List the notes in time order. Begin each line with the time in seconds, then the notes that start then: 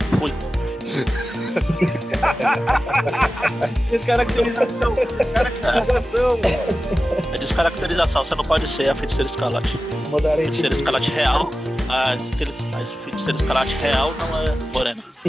0.00 D#2 F3 A#3 D#4 G4, kick, snare, closed hi-hat
0.14 closed hi-hat
0.27 D#1 F3 A#3 D#4 G4, closed hi-hat
0.41 D#1 C5, closed hi-hat
0.54 A#1 F3 A#3 D4 A#4, kick, closed hi-hat
0.67 closed hi-hat
0.81 A#2, closed hi-hat
0.94 A#2 F3 A#3 D4 G4, closed hi-hat
1.07 A#1 A#4, kick, snare, closed hi-hat
1.21 closed hi-hat
1.34 A#2 F3 A#3 D4 A#4, closed hi-hat
1.48 A#2 C5, closed hi-hat
1.61 A#1 D5, kick, closed hi-hat
1.74 F3 A#3 D4 A#4, closed hi-hat
1.88 A#2, closed hi-hat
2.01 A#2 D5, closed hi-hat
2.14 A#1 F3 A#3 D4 A#4, kick, snare, closed hi-hat
2.28 closed hi-hat
2.41 A#2 F3 A#3 D4 A#4, closed hi-hat
2.55 A#2, closed hi-hat
2.68 A#1 F3 A#3 D4 A#4, kick, closed hi-hat
2.82 closed hi-hat
2.95 A#2 A4, closed hi-hat
3.09 A#2 F3 A#3 D4 G4, closed hi-hat
3.21 A#1, kick, snare, closed hi-hat
3.35 closed hi-hat
3.49 A#2 F3 A#3 D4 A#4, closed hi-hat
3.62 A#2, closed hi-hat
3.76 A#1, kick, closed hi-hat
3.89 F3 A#3 D4 A#4, closed hi-hat
4.02 A#2, closed hi-hat
4.16 A#2 F3 A#3 D4 C5, kick, closed hi-hat
4.29 A#1 A#4, kick, snare, closed hi-hat
4.43 closed hi-hat
4.56 A#2 F3 A#3 D4 C5, closed hi-hat
4.69 A#2 C5, closed hi-hat
4.82 D#2 F3 A#3 D#4 G4 A#4, kick, closed hi-hat
4.96 closed hi-hat
5.09 D#1, closed hi-hat
5.23 D#1 F3 A#3 D#4 F4, closed hi-hat
5.36 D#2 A#4, kick, snare, closed hi-hat
5.50 closed hi-hat
5.63 D#1 F3 A#3 D#4 G4, closed hi-hat
5.76 D#1 C5, closed hi-hat
5.90 D#2, kick, closed hi-hat
6.03 F3 A#3 D#4 G4, closed hi-hat
6.16 D#1, closed hi-hat
6.30 D#1, closed hi-hat
6.43 D#2 F3 A#3 D#4 G4 A#4, kick, snare, closed hi-hat
6.57 closed hi-hat
6.70 D#1 F3 A#3 D#4 G4, closed hi-hat
6.83 D#1 D5, closed hi-hat
6.97 D#2 F3 A#3 D#4 G4 C5, kick, closed hi-hat
7.10 closed hi-hat
7.24 D#1, closed hi-hat
7.37 D#1 F3 A#3 D#4 F4, closed hi-hat
7.50 D#2 C5, kick, snare, closed hi-hat
7.64 closed hi-hat
7.77 D#1 F3 A#3 D#4 G4, closed hi-hat
7.91 D#1 D5, closed hi-hat
8.04 D#2, kick, closed hi-hat
8.17 F3 A#3 D#4 G4, closed hi-hat
8.31 D#1, closed hi-hat
8.44 D#1, closed hi-hat
8.57 D#2 F3 A#3 D#4 F4 G4, kick, snare, closed hi-hat
8.71 closed hi-hat
8.84 D#1 F3 A#3 D#4 G4, closed hi-hat
8.98 D#1 A4, closed hi-hat
9.11 A#1 F3 A#3 D4 G4 A#4, kick, closed hi-hat
9.25 closed hi-hat
9.38 A#2, closed hi-hat
9.51 A#2 F3 A#3 D4 G4, closed hi-hat
9.64 A#1 G4, kick, snare, closed hi-hat
9.78 closed hi-hat
9.91 A#2 F3 A#3 D4 A#4, closed hi-hat
10.05 A#2, closed hi-hat
10.18 A#1 F4, kick, closed hi-hat
10.32 F3 A#3 D4 A#4, closed hi-hat
10.45 A#2, closed hi-hat
10.58 A#2, closed hi-hat
10.71 A#1 F3 A#3 D4 A#4, kick, snare, closed hi-hat
10.85 closed hi-hat
10.99 A#2 F3 A#3 D4 A#4, closed hi-hat
11.12 A#2, closed hi-hat
11.25 A#1 F3 A#3 D4 A#4, kick, closed hi-hat
11.39 closed hi-hat
11.52 A#2, closed hi-hat
11.66 A#2 F3 A#3 D4 G4, closed hi-hat
11.79 A#1, kick, snare, closed hi-hat
11.92 closed hi-hat
12.06 A#2 F3 A#3 D4 A#4, closed hi-hat
12.19 A#2, closed hi-hat
12.33 A#1, kick, closed hi-hat
12.46 F3 A#3 D4 A#4, closed hi-hat
12.59 A#2, closed hi-hat
12.73 A#2 F3 A#3 D4 C5, closed hi-hat
13.13 F3 A#3 D4 C5, high tom
13.26 mid tom
13.40 D#2 F3 G3 A#3 D#4 G4, kick, closed hi-hat, tambourine, crash
13.53 closed hi-hat, tambourine
13.66 D#1, open hi-hat, tambourine
13.80 D#1 F3 A#3 D#4 F4 A#4, closed hi-hat, tambourine
13.93 D#2, kick, snare, clap, closed hi-hat, tambourine
14.07 closed hi-hat, tambourine
14.20 D#1 F3 A#3 D#4 G4 A#4, clap, open hi-hat, tambourine
14.33 D#1, closed hi-hat, tambourine
14.46 D#2, kick, closed hi-hat, tambourine
14.60 F3 A#3 D#4 G4, closed hi-hat
14.74 D#1 G3 G4, open hi-hat, tambourine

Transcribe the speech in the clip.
Fui. Descaracterização, descaracterização. É descaracterização, você não pode ser a feiticeira escarlate. Mudaram a Feiticeira escarlate real, a, a feiticeira escarlate real não é morena.